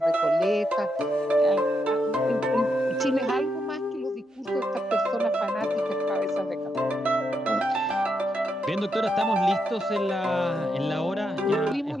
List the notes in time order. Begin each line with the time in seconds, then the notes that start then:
Already playing: E3 E5
0.14 E5
0.42 D5
0.71 C5
0.96 D3 E5
1.01 D5
1.27 D5 E5
1.31 D5
1.57 C5
1.85 A4
2.14 C3 C5
2.42 C5 D5
3.00 A4
3.22 A4
3.28 G4
4.45 G3 G4
4.62 C5
4.77 D5
4.91 E5
5.05 C5
5.20 D5
5.34 E5
5.48 C5
5.61 D3 D5
5.70 D5
5.78 D5
5.86 D5
5.91 D5
6.00 D5
6.07 D5
6.15 D5
6.22 D5
6.29 D5
6.36 D5
6.75 C3 C5
6.90 D5
7.05 E5
7.21 C5
7.33 D5
7.46 E5
7.61 G5
7.75 A5
7.89 G3 G5
8.05 E5
8.17 D5 E5
8.35 E5
8.45 D5 E5
8.63 C5
8.77 D5
8.92 E5
9.06 G3 G5
9.21 A5
9.35 G5
9.50 E5
9.64 D5 E5
9.68 D5
9.79 E5
9.94 C5 D5
10.09 D5
10.24 C3 C5
10.55 G3
10.83 C4 C5
10.88 A4
11.37 G3 G4
11.52 A4
11.67 G4